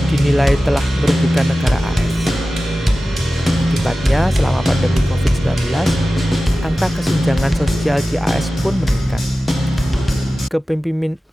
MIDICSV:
0, 0, Header, 1, 3, 480
1, 0, Start_track
1, 0, Tempo, 600601
1, 1338, Time_signature, 4, 2, 24, 8
1, 8380, End_track
2, 0, Start_track
2, 0, Title_t, "Picked electric bass"
2, 0, Program_c, 0, 34
2, 0, Note_on_c, 0, 36, 89
2, 102, Note_off_c, 0, 36, 0
2, 150, Note_on_c, 0, 36, 93
2, 343, Note_off_c, 0, 36, 0
2, 383, Note_on_c, 0, 36, 104
2, 579, Note_off_c, 0, 36, 0
2, 626, Note_on_c, 0, 36, 101
2, 820, Note_off_c, 0, 36, 0
2, 860, Note_on_c, 0, 40, 88
2, 1254, Note_off_c, 0, 40, 0
2, 1339, Note_on_c, 0, 33, 98
2, 1536, Note_off_c, 0, 33, 0
2, 1577, Note_on_c, 0, 33, 95
2, 1774, Note_off_c, 0, 33, 0
2, 1825, Note_on_c, 0, 33, 85
2, 2216, Note_off_c, 0, 33, 0
2, 2293, Note_on_c, 0, 31, 105
2, 2492, Note_off_c, 0, 31, 0
2, 2547, Note_on_c, 0, 28, 88
2, 2739, Note_off_c, 0, 28, 0
2, 2780, Note_on_c, 0, 33, 91
2, 2975, Note_off_c, 0, 33, 0
2, 3023, Note_on_c, 0, 31, 96
2, 3217, Note_off_c, 0, 31, 0
2, 3250, Note_on_c, 0, 30, 97
2, 3646, Note_off_c, 0, 30, 0
2, 3741, Note_on_c, 0, 30, 91
2, 3936, Note_off_c, 0, 30, 0
2, 3974, Note_on_c, 0, 30, 91
2, 4172, Note_off_c, 0, 30, 0
2, 4211, Note_on_c, 0, 28, 103
2, 4410, Note_off_c, 0, 28, 0
2, 4455, Note_on_c, 0, 28, 96
2, 4652, Note_off_c, 0, 28, 0
2, 4696, Note_on_c, 0, 32, 82
2, 5090, Note_off_c, 0, 32, 0
2, 5173, Note_on_c, 0, 33, 89
2, 5376, Note_off_c, 0, 33, 0
2, 5416, Note_on_c, 0, 33, 83
2, 5618, Note_off_c, 0, 33, 0
2, 5661, Note_on_c, 0, 33, 83
2, 5861, Note_off_c, 0, 33, 0
2, 5899, Note_on_c, 0, 33, 83
2, 6100, Note_off_c, 0, 33, 0
2, 6137, Note_on_c, 0, 33, 91
2, 6339, Note_off_c, 0, 33, 0
2, 6383, Note_on_c, 0, 33, 83
2, 6583, Note_off_c, 0, 33, 0
2, 6629, Note_on_c, 0, 33, 78
2, 6826, Note_off_c, 0, 33, 0
2, 6864, Note_on_c, 0, 35, 85
2, 7064, Note_off_c, 0, 35, 0
2, 7101, Note_on_c, 0, 36, 90
2, 7302, Note_off_c, 0, 36, 0
2, 7340, Note_on_c, 0, 36, 89
2, 7542, Note_off_c, 0, 36, 0
2, 7581, Note_on_c, 0, 36, 86
2, 7783, Note_off_c, 0, 36, 0
2, 7820, Note_on_c, 0, 36, 93
2, 8022, Note_off_c, 0, 36, 0
2, 8060, Note_on_c, 0, 36, 96
2, 8262, Note_off_c, 0, 36, 0
2, 8312, Note_on_c, 0, 36, 87
2, 8380, Note_off_c, 0, 36, 0
2, 8380, End_track
3, 0, Start_track
3, 0, Title_t, "Drums"
3, 141, Note_on_c, 9, 51, 70
3, 221, Note_off_c, 9, 51, 0
3, 376, Note_on_c, 9, 51, 106
3, 378, Note_on_c, 9, 36, 111
3, 456, Note_off_c, 9, 51, 0
3, 457, Note_off_c, 9, 36, 0
3, 615, Note_on_c, 9, 51, 78
3, 695, Note_off_c, 9, 51, 0
3, 858, Note_on_c, 9, 51, 103
3, 860, Note_on_c, 9, 38, 107
3, 938, Note_off_c, 9, 51, 0
3, 939, Note_off_c, 9, 38, 0
3, 1096, Note_on_c, 9, 51, 77
3, 1176, Note_off_c, 9, 51, 0
3, 1331, Note_on_c, 9, 51, 108
3, 1337, Note_on_c, 9, 36, 113
3, 1411, Note_off_c, 9, 51, 0
3, 1417, Note_off_c, 9, 36, 0
3, 1574, Note_on_c, 9, 51, 78
3, 1576, Note_on_c, 9, 36, 83
3, 1653, Note_off_c, 9, 51, 0
3, 1656, Note_off_c, 9, 36, 0
3, 1810, Note_on_c, 9, 51, 110
3, 1812, Note_on_c, 9, 38, 118
3, 1890, Note_off_c, 9, 51, 0
3, 1891, Note_off_c, 9, 38, 0
3, 2049, Note_on_c, 9, 51, 78
3, 2129, Note_off_c, 9, 51, 0
3, 2290, Note_on_c, 9, 51, 113
3, 2293, Note_on_c, 9, 36, 115
3, 2370, Note_off_c, 9, 51, 0
3, 2373, Note_off_c, 9, 36, 0
3, 2529, Note_on_c, 9, 51, 83
3, 2609, Note_off_c, 9, 51, 0
3, 2654, Note_on_c, 9, 38, 34
3, 2734, Note_off_c, 9, 38, 0
3, 2768, Note_on_c, 9, 51, 102
3, 2769, Note_on_c, 9, 38, 112
3, 2847, Note_off_c, 9, 51, 0
3, 2849, Note_off_c, 9, 38, 0
3, 3007, Note_on_c, 9, 51, 83
3, 3087, Note_off_c, 9, 51, 0
3, 3240, Note_on_c, 9, 51, 97
3, 3247, Note_on_c, 9, 36, 112
3, 3320, Note_off_c, 9, 51, 0
3, 3327, Note_off_c, 9, 36, 0
3, 3483, Note_on_c, 9, 51, 77
3, 3487, Note_on_c, 9, 36, 84
3, 3563, Note_off_c, 9, 51, 0
3, 3567, Note_off_c, 9, 36, 0
3, 3721, Note_on_c, 9, 51, 105
3, 3723, Note_on_c, 9, 38, 115
3, 3801, Note_off_c, 9, 51, 0
3, 3803, Note_off_c, 9, 38, 0
3, 3967, Note_on_c, 9, 51, 74
3, 3970, Note_on_c, 9, 36, 76
3, 4047, Note_off_c, 9, 51, 0
3, 4049, Note_off_c, 9, 36, 0
3, 4211, Note_on_c, 9, 36, 118
3, 4213, Note_on_c, 9, 51, 104
3, 4291, Note_off_c, 9, 36, 0
3, 4293, Note_off_c, 9, 51, 0
3, 4455, Note_on_c, 9, 51, 77
3, 4535, Note_off_c, 9, 51, 0
3, 4573, Note_on_c, 9, 38, 36
3, 4653, Note_off_c, 9, 38, 0
3, 4684, Note_on_c, 9, 51, 103
3, 4686, Note_on_c, 9, 38, 114
3, 4764, Note_off_c, 9, 51, 0
3, 4766, Note_off_c, 9, 38, 0
3, 4929, Note_on_c, 9, 38, 70
3, 5009, Note_off_c, 9, 38, 0
3, 5049, Note_on_c, 9, 38, 99
3, 5129, Note_off_c, 9, 38, 0
3, 5165, Note_on_c, 9, 42, 85
3, 5170, Note_on_c, 9, 36, 98
3, 5245, Note_off_c, 9, 42, 0
3, 5249, Note_off_c, 9, 36, 0
3, 5417, Note_on_c, 9, 42, 70
3, 5497, Note_off_c, 9, 42, 0
3, 5648, Note_on_c, 9, 42, 91
3, 5649, Note_on_c, 9, 38, 114
3, 5728, Note_off_c, 9, 42, 0
3, 5729, Note_off_c, 9, 38, 0
3, 5894, Note_on_c, 9, 36, 73
3, 5894, Note_on_c, 9, 42, 67
3, 5974, Note_off_c, 9, 36, 0
3, 5974, Note_off_c, 9, 42, 0
3, 6013, Note_on_c, 9, 36, 78
3, 6093, Note_off_c, 9, 36, 0
3, 6135, Note_on_c, 9, 36, 93
3, 6135, Note_on_c, 9, 42, 88
3, 6215, Note_off_c, 9, 36, 0
3, 6215, Note_off_c, 9, 42, 0
3, 6373, Note_on_c, 9, 42, 71
3, 6452, Note_off_c, 9, 42, 0
3, 6608, Note_on_c, 9, 42, 89
3, 6610, Note_on_c, 9, 38, 107
3, 6688, Note_off_c, 9, 42, 0
3, 6690, Note_off_c, 9, 38, 0
3, 6850, Note_on_c, 9, 42, 67
3, 6930, Note_off_c, 9, 42, 0
3, 7088, Note_on_c, 9, 42, 83
3, 7096, Note_on_c, 9, 36, 102
3, 7168, Note_off_c, 9, 42, 0
3, 7176, Note_off_c, 9, 36, 0
3, 7335, Note_on_c, 9, 42, 63
3, 7415, Note_off_c, 9, 42, 0
3, 7576, Note_on_c, 9, 42, 84
3, 7578, Note_on_c, 9, 38, 110
3, 7656, Note_off_c, 9, 42, 0
3, 7658, Note_off_c, 9, 38, 0
3, 7813, Note_on_c, 9, 42, 59
3, 7817, Note_on_c, 9, 36, 82
3, 7893, Note_off_c, 9, 42, 0
3, 7897, Note_off_c, 9, 36, 0
3, 7937, Note_on_c, 9, 38, 32
3, 7939, Note_on_c, 9, 36, 83
3, 8017, Note_off_c, 9, 38, 0
3, 8019, Note_off_c, 9, 36, 0
3, 8058, Note_on_c, 9, 36, 92
3, 8058, Note_on_c, 9, 42, 81
3, 8138, Note_off_c, 9, 36, 0
3, 8138, Note_off_c, 9, 42, 0
3, 8302, Note_on_c, 9, 42, 65
3, 8380, Note_off_c, 9, 42, 0
3, 8380, End_track
0, 0, End_of_file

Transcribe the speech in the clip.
dinilai telah merugikan negara AS. Akibatnya, selama pandemi COVID-19, angka kesenjangan sosial di AS pun meningkat kepemimpinan